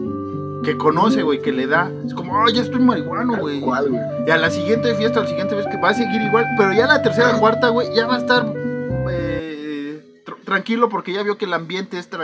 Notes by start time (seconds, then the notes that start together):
0.06 G2 G4
0.33 D3
0.61 B3
0.88 E4
1.15 G4 A4
1.45 B3
1.75 D3
2.03 B3
2.31 G2 B4
2.57 D3
2.84 B3
3.10 E4
3.37 G4
3.64 B3
3.91 D3 E5
4.10 D5
4.18 B3
4.46 G2
4.75 D3
5.06 B3
5.36 D4
5.66 F#4 G5
5.95 B3
6.23 D3
6.50 B3
6.77 G2 E5
7.04 D3
7.31 B3
7.57 D4
7.82 F#4 D5
8.10 B3
8.36 D3
8.54 B4
8.63 B3
8.89 C2 C5
9.18 G2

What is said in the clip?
Que conoce, güey, que le da. Es como, oh, ya estoy marihuano, güey. Y a la siguiente fiesta, a la siguiente vez que va a seguir igual, pero ya la tercera, cuarta, güey, ya va a estar eh, tr- tranquilo porque ya vio que el ambiente es,